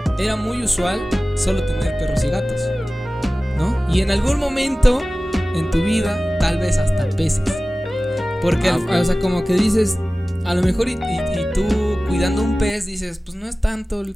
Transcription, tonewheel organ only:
\new Staff \with { instrumentName = "Tonewheel organ" } { \time 12/8 \key ees \dorian \tempo 4. = 57 <ces' des' fes' g'>8 <aes c' ees' ges'>1~ <aes c' ees' ges'>4. | <ges ces' d' aes'>8 <g des' ees' f''>1~ <g des' ees' f''>4. | <g bes des' f''>1. | }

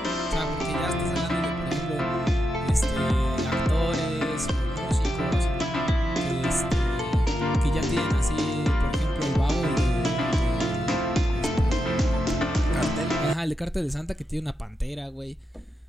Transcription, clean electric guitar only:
\new Staff \with { instrumentName = "Clean electric guitar" } { \time 4/4 \key d \minor \tempo 4 = 108 c''8 a'8 g'8 f'8 e'8 e'8 f'4 | f'8 a'8 c''4 r2 | c''8 a'8 g'8 f'8 e'8 e'8 f'4 | f'8 a'8 bes'4 r2 |
c''8 a'8 g'8 f'8 e'8 e'8 f'4 | f'8 a'8 c''4 r2 | }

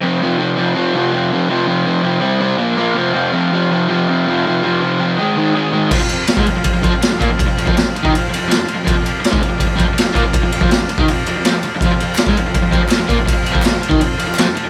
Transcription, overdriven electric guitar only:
\new Staff \with { instrumentName = "Overdriven electric guitar" } { \clef bass \time 4/4 \key f \mixolydian \tempo 4 = 163 <f, c f>8 <f, c f>8 <f, c f>8 <f, c f>8 <f, c f>8 <f, c f>8 <f, c f>8 <f, c f>8 | <f, c f>8 <f, c f>8 <f, c f>8 <f, c f>8 <c g c'>8 <c g c'>8 <bes, f bes>8 <bes, f bes>8 | <f, c f>8 <f, c f>8 <f, c f>8 <f, c f>8 <f, c f>8 <f, c f>8 <f, c f>8 <f, c f>8 | <f, c f>8 <f, c f>8 <f, c f>8 <f, c f>8 <aes, ees aes>8 <aes, ees aes>8 <aes, ees aes>8 <aes, ees aes>8 |
<f, f>16 f,16 f,8 r16 <aes, aes>16 f,16 f,16 f,16 f,16 <f, f>16 f,16 r16 f,16 <bes, bes>16 f,16 | r16 f,16 f,16 <f, f>16 f,16 f,16 r16 <ees ees'>16 f,8 f,16 f,16 <f, f>16 f,16 r16 f,16 | <f, f>16 f,16 f,8 r16 <aes, aes>16 f,16 f,16 f,16 f,16 <f, f>16 f,16 r16 f,16 <bes, bes>16 f,16 | r16 f,16 f,16 <f, f>16 f,16 f,16 r16 <ees ees'>16 f,8 f,16 f,16 <f, f>16 f,16 r16 f,16 |
<f, f>16 f,16 f,8 r16 <aes, aes>16 f,16 f,16 f,16 f,16 <f, f>16 f,16 r16 f,16 <bes, bes>16 f,16 | r16 f,16 f,16 <f, f>16 f,16 f,16 r16 <ees ees'>16 f,8 f,16 f,16 <f, f>16 f,16 r16 f,16 | }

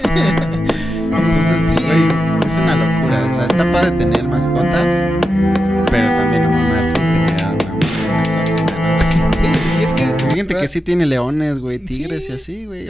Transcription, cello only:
\new Staff \with { instrumentName = "Cello" } { \clef bass \time 4/4 \key a \minor \tempo 4 = 139 e8 r2 e4. | e4. e4. c8 r8 | f8 r2 f4. | g4. b4. b8 r8 |
e8 r2 e4. | e4. e4. c8 r8 | }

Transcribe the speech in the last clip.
Es- Entonces, pues, güey, es una locura. O sea, está padre tener mascotas, Pero también no mamarse y tener una mascota exótica, ¿no, güey? Sí, y es que. Porque hay gente que sí tiene leones, güey, tigres y así, güey.